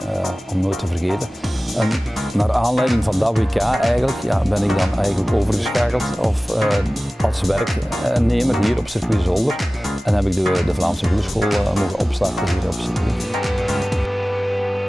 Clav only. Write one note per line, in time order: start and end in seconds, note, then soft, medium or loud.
0.24 0.37 F#3 medium
0.24 0.37 C#4 medium
0.24 0.37 D#4 medium
0.24 0.38 F4 medium
0.24 0.38 A#4 medium
0.72 0.85 F#3 medium
0.72 0.85 C#4 medium
0.72 0.85 D#4 medium
0.72 0.86 F4 medium
0.72 0.86 A#4 medium
1.09 1.27 F#3 medium
1.09 1.28 C#4 medium
1.09 1.28 D#4 medium
1.09 1.28 F4 medium
1.09 1.28 A#4 medium
1.44 1.57 D#3 medium
1.44 1.57 G#3 medium
1.44 1.57 C4 medium
1.44 1.58 C#4 medium
1.44 1.58 F4 loud
1.81 1.92 D#3 medium
1.81 1.92 G#3 medium
1.81 1.92 C4 medium
1.81 1.92 C#4 medium
1.81 1.92 A#4 medium
2.16 2.29 D#3 medium
2.16 2.30 G#3 medium
2.16 2.30 B3 medium
2.16 2.30 C#4 medium
2.16 2.30 F4 medium
2.78 2.86 D#3 loud
2.78 2.87 G#3 medium
2.78 2.87 B3 medium
2.78 2.87 C#4 medium
2.78 2.87 G#4 loud
2.88 3.01 D#3 medium
2.88 3.01 G#3 medium
2.88 3.01 B3 medium
2.88 3.02 C#4 medium
2.88 3.02 F4 loud
3.36 3.49 F#3 medium
3.36 3.49 G#3 medium
3.36 3.49 A#3 medium
3.36 3.49 C#4 medium
3.36 3.50 F4 loud
3.73 3.84 F#3 medium
3.73 3.84 G#3 medium
3.73 3.84 A#3 medium
3.73 3.84 C#4 medium
3.73 3.84 G#4 loud
4.08 4.21 D#3 medium
4.08 4.21 F#3 medium
4.08 4.21 A#3 medium
4.08 4.22 C#4 medium
4.08 4.22 F4 medium
4.69 4.78 D#3 loud
4.69 4.78 F#3 medium
4.69 4.79 A#3 medium
4.69 4.79 C#4 medium
4.69 4.79 F#4 loud
4.80 4.93 D#3 medium
4.80 4.93 F#3 medium
4.80 4.93 A#3 medium
4.80 4.94 C#4 medium
4.80 4.94 F4 loud
5.28 5.41 D#3 medium
5.28 5.41 G#3 medium
5.28 5.41 C4 medium
5.28 5.42 C#4 medium
5.28 5.42 F4 loud
5.65 5.76 D#3 medium
5.65 5.76 G#3 medium
5.65 5.76 C4 medium
5.65 5.76 C#4 medium
5.65 5.76 A#4 loud
6.00 6.13 D#3 medium
6.00 6.13 G#3 medium
6.00 6.14 B3 medium
6.00 6.14 C#4 medium
6.00 6.14 F4 medium
6.61 6.70 D#3 loud
6.61 6.71 G#3 loud
6.61 6.71 B3 medium
6.61 6.71 C#4 medium
6.61 6.71 G#4 loud
6.72 6.85 D#3 medium
6.72 6.85 G#3 medium
6.72 6.86 B3 medium
6.72 6.86 C#4 medium
6.72 6.86 F4 loud
7.20 7.33 F#3 medium
7.20 7.33 G#3 medium
7.20 7.33 A#3 medium
7.20 7.34 C#4 medium
7.20 7.34 F4 loud
7.57 7.68 F#3 medium
7.57 7.68 G#3 medium
7.57 7.68 A#3 medium
7.57 7.68 C#4 medium
7.57 7.68 G#4 loud
7.91 8.05 D#3 medium
7.91 8.05 F#3 medium
7.91 8.05 A#3 medium
7.91 8.05 C#4 medium
7.91 8.06 F4 medium
8.53 8.62 D#3 loud
8.53 8.63 F#3 medium
8.53 8.63 A#3 medium
8.53 8.63 C#4 medium
8.53 8.63 F#4 loud
8.64 8.78 F#3 medium
8.64 8.78 A#3 medium
8.64 8.78 C#4 medium
8.64 8.78 F4 loud
9.12 9.25 D#3 medium
9.12 9.26 G#3 medium
9.12 9.26 C4 medium
9.12 9.26 C#4 medium
9.12 9.26 F4 loud
9.50 9.60 D#3 medium
9.50 9.60 G#3 medium
9.50 9.60 C4 medium
9.50 9.60 C#4 medium
9.50 9.60 A#4 loud
9.84 9.97 D#3 medium
9.84 9.97 G#3 medium
9.84 9.98 B3 medium
9.84 9.98 C#4 medium
9.84 9.98 F4 loud
10.46 10.55 D#3 loud
10.46 10.55 G#3 medium
10.46 10.55 B3 medium
10.46 10.55 C#4 medium
10.46 10.55 G#4 loud
10.56 10.69 D#3 medium
10.56 10.69 G#3 medium
10.56 10.70 C#4 medium
10.56 10.70 F4 loud
11.04 11.17 F#3 medium
11.04 11.17 G#3 medium
11.04 11.17 A#3 medium
11.04 11.18 C#4 medium
11.04 11.18 F4 loud
11.42 11.52 F#3 medium
11.42 11.52 G#3 medium
11.42 11.52 A#3 medium
11.42 11.52 C#4 medium
11.42 11.52 G#4 loud
11.76 11.89 D#3 medium
11.76 11.90 F#3 medium
11.76 11.90 A#3 medium
11.76 11.90 C#4 medium
11.76 11.90 F4 medium
12.37 12.46 D#3 loud
12.37 12.47 F#3 medium
12.37 12.47 A#3 medium
12.37 12.47 C#4 medium
12.37 12.47 F#4 loud
12.48 12.62 A#3 medium
12.48 12.62 F4 loud
12.96 13.09 D#3 medium
12.96 13.10 G#3 medium
12.96 13.10 C4 medium
12.96 13.10 C#4 medium
12.96 13.10 F4 loud
13.34 13.44 D#3 medium
13.34 13.44 G#3 medium
13.34 13.44 C4 medium
13.34 13.44 C#4 medium
13.34 13.44 A#4 loud
13.68 13.81 D#3 medium
13.68 13.82 G#3 medium
13.68 13.82 B3 medium
13.68 13.82 C#4 medium
13.68 13.82 F4 medium